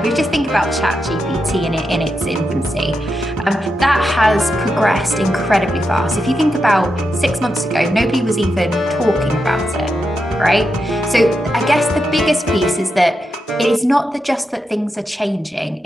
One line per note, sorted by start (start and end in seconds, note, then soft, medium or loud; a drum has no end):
0.00 0.30 F2 medium
0.00 0.16 D3 medium
0.04 0.16 D4 medium
0.04 0.32 D4 medium
0.04 0.31 A#4 medium
0.04 0.16 D5 medium
0.04 high bongo medium
0.04 high timbale medium
0.04 claves medium
0.04 maracas medium
0.18 0.42 F3 medium
0.18 0.42 F4 medium
0.18 0.42 G#4 medium
0.18 maracas soft
0.33 1.00 D#2 medium
0.33 high bongo soft
0.33 low bongo medium
0.33 high timbale medium
0.33 low timbale medium
0.33 maracas medium
0.47 0.59 D#3 medium
0.47 0.55 C4 medium
0.47 0.60 D#4 medium
0.47 0.54 G#4 medium
0.47 0.60 D#5 medium
0.47 high bongo soft
0.47 high timbale medium
0.47 claves medium
0.47 maracas soft
0.62 0.74 D#3 medium
0.62 0.90 A#3 medium
0.62 0.74 D#4 medium
0.62 0.89 G4 medium
0.62 0.74 D#5 medium
0.62 high bongo medium
0.62 maracas medium
0.77 1.00 G3 medium
0.77 1.00 G4 medium
0.77 1.01 A#4 medium
0.77 high bongo soft
0.77 high timbale medium
0.77 maracas soft
0.91 1.05 A#3 medium
0.91 1.05 G4 medium
0.91 high bongo medium
0.91 high timbale medium
0.91 claves medium
0.91 maracas medium
1.05 1.32 A#1 medium
1.05 1.29 G3 medium
1.05 1.22 C4 medium
1.05 1.29 G4 medium
1.05 1.22 G#4 medium
1.05 1.30 A#4 medium
1.05 high bongo soft
1.05 high timbale medium
1.05 maracas soft
1.20 1.44 C#4 medium
1.20 1.44 A#4 medium
1.20 high bongo medium
1.20 maracas medium
1.34 1.48 G#1 medium
1.34 1.58 G3 medium
1.34 1.58 G4 medium
1.34 1.58 A#4 medium
1.34 high timbale medium
1.34 maracas soft
1.43 1.52 G#3 soft
1.43 1.51 F4 soft
1.49 2.16 A#1 medium
1.49 2.07 A#3 medium
1.49 2.07 G4 medium
1.49 high bongo soft
1.49 low bongo medium
1.49 high timbale medium
1.49 low timbale medium
1.49 claves medium
1.49 maracas medium
1.63 1.87 F3 medium
1.63 1.87 F4 medium
1.63 1.87 G#4 medium
1.63 high bongo soft
1.63 maracas soft
1.78 high bongo medium
1.78 high timbale medium
1.78 claves medium
1.78 maracas medium
1.92 2.16 D3 medium
1.92 2.16 D4 medium
1.92 2.16 D5 medium
1.92 high bongo soft
1.92 high timbale medium
1.92 maracas soft
2.06 high bongo medium
2.06 maracas medium
2.21 2.62 F2 medium
2.21 2.33 F3 medium
2.21 2.33 F4 medium
2.21 2.33 G#4 medium
2.21 high bongo soft
2.21 high timbale medium
2.21 maracas soft
2.35 2.47 D3 medium
2.35 2.48 D4 medium
2.35 2.48 D5 medium
2.35 high bongo medium
2.35 high timbale medium
2.35 claves medium
2.35 maracas medium
2.49 2.73 F3 medium
2.49 2.74 F4 medium
2.49 2.74 G#4 medium
2.49 maracas soft
2.65 3.32 A#1 medium
2.65 high bongo soft
2.65 low bongo medium
2.65 high timbale medium
2.65 low timbale medium
2.65 maracas medium
2.79 2.91 D3 medium
2.79 2.91 D4 medium
2.79 2.91 D5 medium
2.79 high bongo soft
2.79 high timbale medium
2.79 claves medium
2.79 maracas soft
2.93 3.05 D3 medium
2.93 3.06 D4 medium
2.93 3.06 D5 medium
2.93 high bongo medium
2.93 maracas medium
3.07 3.31 F3 medium
3.07 3.32 F4 medium
3.07 3.32 G#4 medium
3.07 high bongo soft
3.07 high timbale medium
3.07 maracas soft
3.22 high bongo medium
3.22 high timbale medium
3.22 claves medium
3.22 maracas medium
3.37 3.77 F2 medium
3.37 3.61 F3 medium
3.37 3.61 F4 medium
3.37 3.61 G#4 medium
3.37 high bongo soft
3.37 high timbale medium
3.37 maracas soft
3.51 high bongo medium
3.51 maracas medium
3.66 3.90 F3 medium
3.66 3.90 F4 medium
3.66 3.90 G#4 medium
3.66 high timbale medium
3.66 maracas soft
3.80 4.47 D#2 medium
3.80 high bongo soft
3.80 low bongo medium
3.80 high timbale loud
3.80 claves medium
3.80 maracas medium
3.95 4.18 G3 medium
3.95 4.13 D4 medium
3.95 4.19 G4 medium
3.95 4.19 A#4 medium
3.95 4.11 A#4 medium
3.95 high bongo soft
3.95 low timbale medium
3.95 maracas soft
4.09 4.39 G4 loud
4.09 4.37 D#5 medium
4.09 high bongo medium
4.09 high timbale medium
4.09 claves medium
4.09 maracas medium
4.24 4.47 D#3 medium
4.24 4.48 D#4 medium
4.24 4.48 D#5 medium
4.24 high bongo soft
4.24 high timbale medium
4.24 maracas soft
4.38 4.70 F4 medium
4.38 4.69 C#5 medium
4.38 high bongo medium
4.38 maracas medium
4.53 4.93 A#1 medium
4.53 4.64 G3 medium
4.53 4.65 G4 medium
4.53 4.65 A#4 medium
4.53 high bongo soft
4.53 high timbale medium
4.53 maracas soft
4.67 4.79 D#3 medium
4.67 4.97 C#4 medium
4.67 4.79 D#4 medium
4.67 4.96 A#4 medium
4.67 4.79 D#5 medium
4.67 high bongo medium
4.67 high timbale medium
4.67 claves medium
4.67 maracas medium
4.81 5.05 G3 medium
4.81 5.05 G4 medium
4.81 5.06 A#4 medium
4.81 maracas soft
4.96 5.63 A#1 medium
4.96 high bongo soft
4.96 low bongo medium
4.96 high timbale medium
4.96 low timbale medium
4.96 maracas medium
5.10 5.22 D3 medium
5.10 5.27 C4 medium
5.10 5.23 D4 medium
5.10 5.27 G#4 medium
5.10 5.23 D5 medium
5.10 high bongo soft
5.10 high timbale medium
5.10 claves medium
5.10 maracas soft
5.24 5.37 D3 medium
5.24 5.54 A#3 medium
5.24 5.37 D4 medium
5.24 5.54 G4 medium
5.24 5.37 D5 medium
5.24 high bongo medium
5.24 maracas medium
5.39 5.63 F3 medium
5.39 5.63 F4 medium
5.39 5.63 G#4 medium
5.39 high bongo soft
5.39 high timbale medium
5.39 maracas soft
5.54 5.70 A#3 medium
5.54 5.70 G4 medium
5.54 high bongo medium
5.54 high timbale medium
5.54 claves medium
5.54 maracas medium
5.68 6.09 F2 medium
5.68 5.92 F3 medium
5.68 5.85 C4 medium
5.68 5.92 F4 medium
5.68 5.92 G#4 medium
5.68 5.85 G#4 medium
5.68 high bongo soft
5.68 high timbale medium
5.68 maracas soft
5.83 6.12 D4 medium
5.83 6.12 A#4 medium
5.83 high bongo medium
5.83 maracas medium
5.97 6.21 F3 medium
5.97 6.21 F4 medium
5.97 6.21 G#4 medium
5.97 high timbale medium
5.97 maracas soft
6.11 6.79 A#1 medium
6.11 6.66 A#3 medium
6.11 6.66 G4 medium
6.11 high bongo soft
6.11 low bongo medium
6.11 high timbale medium
6.11 low timbale medium
6.11 claves medium
6.11 maracas medium
6.26 6.50 F3 medium
6.26 6.50 F4 medium
6.26 6.50 G#4 medium
6.26 high bongo soft
6.26 maracas soft
6.40 high bongo medium
6.40 high timbale medium
6.40 claves medium
6.40 maracas medium
6.55 6.79 D3 medium
6.55 6.79 D4 medium
6.55 6.79 D5 medium
6.55 high bongo soft
6.55 high timbale medium
6.55 maracas soft
6.69 high bongo medium
6.69 maracas medium
6.83 7.24 F2 medium
6.83 6.96 F3 medium
6.83 6.96 F4 medium
6.83 6.96 G#4 medium
6.83 high bongo soft
6.83 high timbale medium
6.83 maracas soft
6.98 7.10 D3 medium
6.98 7.11 D4 medium
6.98 7.11 D5 medium
6.98 high bongo medium
6.98 high timbale medium
6.98 claves medium
6.98 maracas medium
7.13 7.37 F3 medium
7.13 7.37 F4 medium
7.13 7.37 G#4 medium
7.13 maracas soft
7.27 7.94 A#1 medium
7.27 high bongo soft
7.27 low bongo medium
7.27 high timbale medium
7.27 maracas medium
7.42 7.54 D3 medium
7.42 7.54 D4 medium
7.42 7.54 D5 medium
7.42 high bongo soft
7.42 high timbale medium
7.42 claves medium
7.42 maracas soft
7.56 7.68 D3 medium
7.56 7.69 D4 medium
7.56 7.69 D5 medium
7.56 high bongo medium
7.56 maracas medium
7.70 7.94 F3 medium
7.70 7.95 F4 medium
7.70 7.95 G#4 medium
7.70 high bongo soft
7.70 high timbale medium
7.70 maracas soft
7.85 high bongo medium
7.85 high timbale medium
7.85 claves medium
7.85 maracas medium
7.99 8.40 A#2 medium
7.99 8.24 F3 medium
7.99 8.24 F4 medium
7.99 8.24 G#4 medium
7.99 high bongo soft
7.99 high timbale medium
7.99 maracas soft
8.14 high bongo medium
8.14 maracas medium
8.28 8.52 F3 medium
8.28 8.52 F4 medium
8.28 8.53 G#4 medium
8.28 high timbale medium
8.28 maracas soft
8.43 9.10 F2 medium
8.43 high bongo soft
8.43 low bongo medium
8.43 high timbale medium
8.43 claves medium
8.43 maracas medium
8.57 8.81 A3 medium
8.57 8.82 A4 medium
8.57 8.82 C5 medium
8.57 high bongo soft
8.57 maracas soft
8.72 8.99 D4 loud
8.72 8.99 A4 medium
8.72 high bongo medium
8.72 high timbale medium
8.72 claves medium
8.72 maracas medium
8.86 9.10 D#3 medium
8.86 9.10 D#4 medium
8.86 9.10 D#5 medium
8.86 high bongo soft
8.86 high timbale medium
8.86 maracas soft
9.01 9.32 D4 medium
9.01 9.31 A4 medium
9.01 high bongo medium
9.01 maracas medium
9.15 9.56 C2 medium
9.15 9.27 A3 medium
9.15 9.27 A4 medium
9.15 9.27 C5 medium
9.15 high bongo soft
9.15 high timbale medium
9.15 maracas soft
9.30 9.42 D#3 medium
9.30 9.45 C4 medium
9.30 9.42 D#4 medium
9.30 9.44 A4 medium
9.30 9.42 D#5 medium
9.30 high bongo medium
9.30 high timbale medium
9.30 claves medium
9.30 maracas medium
9.44 9.68 A3 medium
9.44 9.72 A3 loud
9.44 9.71 F4 medium
9.44 9.68 A4 medium
9.44 9.68 C5 medium
9.44 maracas soft
9.59 10.26 D#2 medium
9.59 high bongo soft
9.59 low bongo medium
9.59 high timbale medium
9.59 low timbale medium
9.59 maracas medium
9.73 9.85 D#3 medium
9.73 9.91 G3 medium
9.73 9.89 D#4 medium
9.73 9.85 D#4 medium
9.73 9.85 D#5 medium
9.73 high bongo soft
9.73 high timbale medium
9.73 claves medium
9.73 maracas soft
9.87 9.99 D#3 medium
9.87 10.05 F3 medium
9.87 10.03 C#4 medium
9.87 9.99 D#4 medium
9.87 10.00 D#5 medium
9.87 high bongo medium
9.87 maracas medium
10.02 10.26 G3 medium
10.02 10.19 G#3 medium
10.02 10.18 F4 medium
10.02 10.26 G4 medium
10.02 10.26 A#4 medium
10.02 high bongo soft
10.02 high timbale medium
10.02 maracas soft
10.16 10.45 A#3 medium
10.16 10.45 G4 medium
10.16 high bongo medium
10.16 high timbale medium
10.16 claves medium
10.16 maracas medium
10.31 10.58 A#1 medium
10.31 10.54 G3 medium
10.31 10.55 G4 medium
10.31 10.55 A#4 medium
10.31 high bongo soft
10.31 high timbale medium
10.31 maracas soft
10.45 10.73 G3 medium
10.45 10.72 D#4 medium
10.45 high bongo medium
10.45 maracas medium
10.60 10.73 G#1 medium
10.60 10.84 G3 medium
10.60 10.84 G4 medium
10.60 10.84 A#4 medium
10.60 high timbale medium
10.60 maracas soft
10.74 11.41 A#1 medium
10.74 high bongo soft
10.74 low bongo medium
10.74 high timbale medium
10.74 claves medium
10.74 maracas medium
10.88 11.12 F3 medium
10.88 11.43 G#3 medium
10.88 11.12 F4 medium
10.88 11.43 F4 medium
10.88 11.12 G#4 medium
10.88 high bongo soft
10.88 maracas soft
11.03 high bongo medium
11.03 high timbale medium
11.03 claves medium
11.03 maracas medium
11.17 11.41 D3 medium
11.17 11.41 D4 medium
11.17 11.41 D5 medium
11.17 high bongo soft
11.17 high timbale medium
11.17 maracas soft
11.32 high bongo medium
11.32 maracas medium
11.46 11.87 A#2 medium
11.46 11.58 F3 medium
11.46 11.60 C4 medium
11.46 11.58 F4 medium
11.46 11.60 G#4 medium
11.46 11.58 G#4 medium
11.46 high bongo soft
11.46 high timbale medium
11.46 maracas soft
11.60 11.72 D3 medium
11.60 11.75 C4 loud
11.60 11.73 D4 medium
11.60 11.74 G#4 medium
11.60 11.73 D5 medium
11.60 high bongo medium
11.60 high timbale medium
11.60 claves medium
11.60 maracas medium
11.75 11.99 F3 medium
11.75 12.16 D4 medium
11.75 11.99 F4 medium
11.75 11.99 G#4 medium
11.75 12.16 A#4 medium
11.75 maracas soft
11.89 12.16 F2 medium
11.89 high bongo soft
11.89 low bongo medium
11.89 high timbale medium
11.89 maracas medium
12.04 12.16 D#3 medium
12.04 12.16 D#4 medium
12.04 12.16 D#5 medium
12.04 high bongo soft
12.04 high timbale medium
12.04 claves medium
12.04 maracas soft
12.17 12.29 F2 loud
12.17 12.26 A3 medium
12.17 12.27 D#4 medium
12.17 12.27 F4 medium
12.17 12.28 F4 medium
12.17 12.27 A4 medium
12.17 low bongo loud
12.17 high timbale loud
12.17 claves loud
12.17 maracas loud
12.47 12.58 F2 medium
12.47 12.55 A3 medium
12.47 12.56 D#4 medium
12.47 12.56 F4 medium
12.47 12.57 F4 loud
12.47 12.56 A4 medium
12.47 low bongo loud
12.47 high timbale medium
12.47 claves loud
12.47 maracas loud
12.61 12.72 F2 medium
12.61 12.69 A3 medium
12.61 12.71 D#4 medium
12.61 12.71 F4 medium
12.61 12.71 A4 medium
12.61 low bongo loud
12.61 high timbale loud
12.61 claves loud
12.61 maracas medium
13.33 high bongo medium
13.33 high timbale medium
13.33 claves medium
13.33 maracas medium
13.48 13.72 D3 medium
13.48 13.65 A#3 medium
13.48 13.72 D4 medium
13.48 13.72 D5 medium
13.48 high bongo soft
13.48 maracas medium
13.62 13.76 C4 medium
13.62 high bongo medium
13.62 high timbale medium
13.62 maracas medium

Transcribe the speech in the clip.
But just think about Chat GPT in it in its infancy, um, that has progressed incredibly fast. If you think about six months ago, nobody was even talking about it, right? So I guess the biggest piece is that it is not just that things are changing